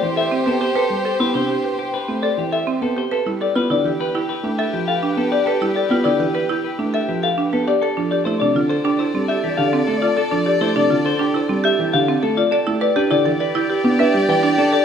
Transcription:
Already playing: violin section G4 C5
0.02 grand piano E3, clean electric guitar G4
0.16 marimba A4, clean electric guitar E5
0.31 marimba C4
0.46 grand piano B3, clean electric guitar A4, marimba B4
0.61 marimba G4, clean electric guitar C5
0.76 clean electric guitar A4, marimba B4
0.90 grand piano G3
1.05 marimba A4, clean electric guitar C5
1.20 grand piano B3, marimba E4, clean electric guitar B4
1.34 grand piano C3, marimba D4, clean electric guitar C5
1.49 marimba G4
1.64 marimba B4
1.79 clean electric guitar G4
1.94 clean electric guitar B4
2.08 grand piano A3, marimba C4
2.22 marimba A4, clean electric guitar D5
2.38 grand piano E3, clean electric guitar G4
2.52 marimba A4, clean electric guitar E5
2.67 marimba C4
2.82 grand piano B3, clean electric guitar A4, marimba B4
2.97 marimba G4, clean electric guitar C5
3.11 violin section G4 B4, clean electric guitar A4, marimba B4
3.26 grand piano G3, marimba E4
3.41 marimba A4, clean electric guitar D5
3.55 grand piano B3, marimba F4, clean electric guitar B4
3.70 grand piano D3, marimba E4, clean electric guitar D5
3.84 grand piano E3, marimba G4
4.00 marimba B4, clean electric guitar B4
4.15 marimba E4, clean electric guitar G4
4.29 clean electric guitar B4
4.43 grand piano A3, marimba D4
4.58 marimba A4, clean electric guitar E5
4.73 grand piano F3, clean electric guitar G4
4.88 marimba A4, clean electric guitar F5
5.03 marimba D4
5.17 grand piano B3, clean electric guitar A4, marimba B4
5.32 marimba G4, clean electric guitar D5
5.46 clean electric guitar A4, marimba B4
5.61 grand piano G3, marimba E4
5.75 marimba A4, clean electric guitar D5
5.90 grand piano B3, marimba F4, clean electric guitar B4
6.04 grand piano D3, marimba E4, clean electric guitar D5
6.19 grand piano E3, marimba G4
6.34 clean electric guitar B4, marimba B4
6.49 marimba E4, clean electric guitar G4
6.64 clean electric guitar B4
6.79 grand piano A3, marimba D4
6.94 marimba A4, clean electric guitar E5
7.08 grand piano F3, clean electric guitar G4
7.23 marimba A4, clean electric guitar F5
7.38 marimba D4
7.53 grand piano B3, clean electric guitar A4, marimba B4
7.68 marimba G4, clean electric guitar D5
7.81 clean electric guitar A4, marimba A4, violin section A4 D5
7.97 grand piano F3, marimba D4
8.11 marimba G4, clean electric guitar D5
8.25 grand piano A3, marimba E4, clean electric guitar C5
8.40 grand piano C3, marimba D4, clean electric guitar D5
8.55 grand piano D3, marimba F4
8.70 marimba A4, clean electric guitar C5
8.84 marimba D4, clean electric guitar G4
8.99 marimba E4, clean electric guitar C5
9.14 grand piano G3, marimba C4
9.28 marimba G4, clean electric guitar E5
9.44 grand piano E3, clean electric guitar G4
9.57 grand piano D3, marimba G4, clean electric guitar F5
9.73 marimba C4
9.87 grand piano A3, clean electric guitar A4, marimba A4
10.02 marimba F4, clean electric guitar D5
10.17 marimba A4, clean electric guitar A4
10.31 grand piano F3, marimba D4
10.46 marimba G4, clean electric guitar D5
10.61 grand piano A3, marimba E4, clean electric guitar C5
10.76 grand piano C3, marimba D4, clean electric guitar D5
10.90 grand piano D3, marimba F4
11.05 marimba A4, clean electric guitar C5
11.19 marimba D4, clean electric guitar G4
11.34 marimba E4, clean electric guitar C5
11.49 grand piano G3, marimba C4
11.64 marimba G4, clean electric guitar E5
11.79 grand piano E3, clean electric guitar G4
11.93 grand piano D3, marimba G4, clean electric guitar F5
12.08 marimba C4
12.23 grand piano A3, marimba A4, clean electric guitar A4
12.37 marimba F4, clean electric guitar D5
12.51 violin section G4 D5, clean electric guitar A4, marimba D5
12.67 grand piano A3, marimba E4
12.81 marimba B4, clean electric guitar D5
12.96 grand piano D4, marimba G4, clean electric guitar B4
13.11 grand piano D3, marimba E4, clean electric guitar D5
13.26 grand piano E3, marimba A4
13.40 clean electric guitar B4, marimba D5
13.55 marimba E4, clean electric guitar G4
13.70 marimba G4, clean electric guitar B4
13.84 grand piano B3, marimba D4
13.99 grand piano D4, marimba B4, clean electric guitar E5
14.14 grand piano G3, marimba G4, clean electric guitar G4
14.29 grand piano E3, marimba B4, clean electric guitar G5
14.43 marimba D4
14.58 grand piano D4, clean electric guitar A4, marimba D5
14.73 marimba A4, clean electric guitar D5

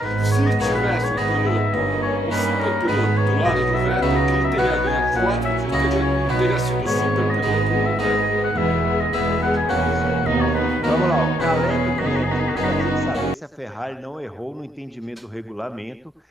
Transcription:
0.02 double bass section G#1, cello section G#2, harpsichord G#2, viola section G#3, violin section B3 D#4, oboe B4
0.31 oboe C#5
0.46 oboe D#5
0.60 double bass section A#1, cello section A#2, harpsichord A#2 B3 D#4 G#4, oboe C#5
0.74 oboe B4
1.03 oboe C#5
1.17 double bass section G#1, cello section G#2, harpsichord G#2 B3 D#4 G#4, viola section G#3, violin section B3 D#4, oboe D#5
1.46 oboe E5
1.74 double bass section G1, harpsichord G2, cello section G2, viola section A#3, violin section C#4 D#4, oboe D#5
2.02 oboe C#5
2.31 double bass section G2, cello section G3, harpsichord G3 C#4 D#4 A#4, oboe B4
2.60 oboe A#4
2.88 double bass section G#1, harpsichord G#2 B3 D#4 G#4, cello section G#2, viola section G#3, violin section B3 D#4, oboe B4
3.17 oboe C#5
3.45 double bass section B1, cello section B2, harpsichord B2, viola section F#3, violin section B3 D#4, oboe D#5
3.74 oboe E5
3.89 oboe F#5
4.02 double bass section C#2, cello section C#3, harpsichord C#3 B3 D#4 F#4, oboe E5
4.16 oboe D#5
4.44 oboe E5
4.58 double bass section B1, harpsichord B2 B3 D#4 F#4, cello section B2, viola section F#3, violin section B3 D#4, oboe F#5
4.87 oboe G#5
5.15 double bass section A#1, cello section A#2, harpsichord A#2, viola section F#3, violin section C#4 E4, oboe F#5
5.45 oboe E5
5.72 double bass section C#2, cello section C#3, harpsichord C#3 C#4 E4 F#4, oboe D#5
6.01 oboe C#5
6.29 double bass section B1, harpsichord B2 B3 D#4 F#4, cello section B2, viola section F#3, violin section B3 D#4, oboe B4
6.86 double bass section G#1, harpsichord G#2, cello section G#2, viola section G#3, violin section B3 G#4, oboe C#5
7.14 viola section G#3, violin section B3 G#4
7.30 oboe D#5
7.43 double bass section G#1, harpsichord G#2 B3 D#4 G#4, cello section G#2, viola section G#3, violin section B3 G#4
7.70 viola section G#3, violin section B3 G#4
7.86 oboe E5
7.99 double bass section G#1, harpsichord G#2 B3 D#4 G#4, cello section G#2, viola section G#3, violin section B3 G#4, oboe D#5
8.28 viola section G#3, violin section B3 G#4
8.44 oboe F#5
8.56 double bass section E1, harpsichord E2, cello section E2, viola section G#3, violin section B3 G#4, oboe E5
8.84 viola section G#3, violin section B3 G#4
9.00 oboe D#5
9.13 double bass section E1, cello section E2, harpsichord E2 B3 E4 G#4, viola section G#3, violin section B3 G#4, oboe E5
9.40 viola section G#3, violin section B3 G#4, oboe F#5
9.56 oboe G#5
9.68 double bass section E1, harpsichord E2 A#3 C#4 F#4, cello section E2, viola section A#3, violin section C#4 F#4, oboe F#5
9.97 viola section A#3, violin section C#4 F#4
10.26 harpsichord D#2, cello section D#2, double bass section D#2, viola section B3, violin section D#4 F#4, oboe D#5
10.40 oboe C#5
10.54 viola section B3, violin section D#4 F#4, oboe B4
10.83 cello section D#2, double bass section D#2, harpsichord D#2 B3 D#4 F#4, viola section B3, violin section D#4 F#4, oboe A#4
10.97 oboe B4
11.12 viola section B3, violin section D#4 F#4, oboe C#5
11.40 double bass section E1, harpsichord E2 B3 C#4 E4, cello section E2, viola section B3, violin section C#4 E4, oboe B4
11.55 oboe A#4
11.69 viola section B3, violin section C#4 E4, oboe G#4
11.98 double bass section F#1, harpsichord F#2, cello section F#2, viola section B3, violin section D#4, oboe F#4
12.07 oboe G#4
12.16 oboe F#4
12.23 oboe G#4
12.28 viola section B3, violin section D#4, oboe F#4
12.40 oboe G#4
12.49 oboe F#4
12.56 double bass section F#1, cello section F#2, harpsichord F#2 B3 D#4, viola section B3, violin section C#4 D#4, oboe G#4
12.64 oboe F#4
12.72 oboe G#4
12.81 oboe F#4
12.85 viola section B3, violin section D#4
13.02 violin section E4
13.14 double bass section F#1, harpsichord F#2 A#3 C#4 F#4, cello section F#2, viola section A#3, violin section C#4 D#4
13.31 violin section C#4

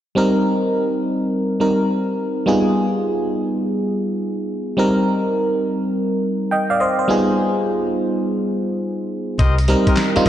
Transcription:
0.15 fm electric piano G3 C4 D#4 A#4
1.60 fm electric piano G3 C4 D#4 A#4
2.46 fm electric piano G3 B3 D#4 F4 G#4
4.77 fm electric piano G3 C4 D#4 A#4
6.51 fm electric piano D#5 G5
6.70 fm electric piano D5 F5
6.80 fm electric piano C5 D#5
6.99 fm electric piano C5
7.08 fm electric piano G3 B3 D#4 F4 G#4
9.39 fingered electric bass C2, horn section G4 A#4 C5 D#5, kick, closed hi-hat
9.58 closed hi-hat
9.68 fm electric piano G3 C4 D#4 A#4, closed hi-hat
9.87 horn section G4 A#4 C5 D#5, kick, closed hi-hat
9.97 snare, clap, closed hi-hat
10.16 fm electric piano G3 C4 D#4 F4, muted fingered electric bass stroke, closed hi-hat

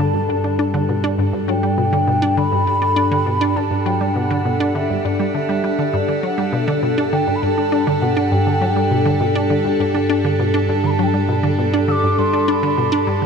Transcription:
Already playing: synth drone G2, ambient pad D4 G4 A4, flute A5
0.14 synth arpeggio sound G2
0.29 synth arpeggio sound G2
0.44 synth arpeggio sound D4
0.59 synth arpeggio sound D4
0.74 synth arpeggio sound D3
0.89 synth arpeggio sound B2
1.04 synth arpeggio sound D4
1.18 synth arpeggio sound G2
1.33 synth arpeggio sound G2
1.48 synth arpeggio sound F#3, flute G5
1.63 synth arpeggio sound G3
1.78 synth arpeggio sound B2
1.93 synth arpeggio sound D3
2.07 synth arpeggio sound B2
2.22 synth arpeggio sound D4
2.37 synth arpeggio sound D3, flute B5
2.52 synth arpeggio sound G2
2.67 synth arpeggio sound G2
2.82 synth arpeggio sound D4
2.96 synth arpeggio sound D4
3.11 synth arpeggio sound D3
3.26 synth arpeggio sound B2
3.41 synth arpeggio sound D4
3.56 synth arpeggio sound G2, flute A5
3.71 synth arpeggio sound G2
3.86 synth arpeggio sound F#3, flute G5
4.01 synth arpeggio sound G3
4.16 synth arpeggio sound B2, flute F#5
4.31 synth arpeggio sound D3
4.45 synth arpeggio sound B2
4.60 synth arpeggio sound D4
4.75 synth arpeggio sound D3, flute E5
4.90 synth arpeggio sound G2
5.05 synth arpeggio sound G2, flute D5
5.20 synth arpeggio sound G3
5.34 synth arpeggio sound D3, flute E5
5.49 synth arpeggio sound G3
5.64 synth arpeggio sound G3
5.79 synth arpeggio sound D3
5.94 synth arpeggio sound G2, synth drone G2, flute E5
5.98 flute D5
6.08 synth arpeggio sound D3
6.23 synth arpeggio sound F#3, flute F#5
6.38 synth arpeggio sound G3
6.53 synth arpeggio sound B2
6.68 synth arpeggio sound D3
6.83 synth arpeggio sound B2
6.98 synth arpeggio sound D4
7.12 synth arpeggio sound D3, flute G5
7.28 synth arpeggio sound G2
7.35 flute B5
7.42 synth arpeggio sound G2, flute A5
7.58 synth arpeggio sound D4
7.72 synth arpeggio sound D4
7.87 synth arpeggio sound D3
8.02 synth arpeggio sound B2, flute F#5
8.17 synth arpeggio sound D4
8.31 synth arpeggio sound G2, flute G5
8.47 synth arpeggio sound D3, flute A5
8.53 flute G5
8.61 synth arpeggio sound F#3, flute F#5
8.70 flute G5
8.76 synth arpeggio sound G3
8.91 synth arpeggio sound B2
9.05 synth arpeggio sound D3
9.20 synth arpeggio sound B2
9.35 synth arpeggio sound D4
9.50 synth arpeggio sound D3
9.65 synth arpeggio sound G2
9.80 synth arpeggio sound G2
9.95 synth arpeggio sound D4
10.10 synth arpeggio sound D4
10.25 synth arpeggio sound D3
10.39 synth arpeggio sound B2
10.54 synth arpeggio sound D4
10.69 synth arpeggio sound G2, flute A5
10.84 synth arpeggio sound D3, flute B5
10.90 flute A5
10.99 synth arpeggio sound F#3
11.03 flute G5
11.07 flute A5
11.14 synth arpeggio sound G3
11.29 synth arpeggio sound B2
11.43 synth arpeggio sound D3
11.59 synth arpeggio sound B2
11.74 synth arpeggio sound D4
11.88 synth arpeggio sound D3, flute D6 E6
12.03 synth arpeggio sound G2
12.18 synth arpeggio sound G2, flute C6
12.33 synth arpeggio sound D4
12.48 synth arpeggio sound D4, flute B5
12.63 synth arpeggio sound D3
12.78 synth arpeggio sound B2
12.92 synth arpeggio sound D4
13.07 synth arpeggio sound G2, flute A5
13.22 synth arpeggio sound D3

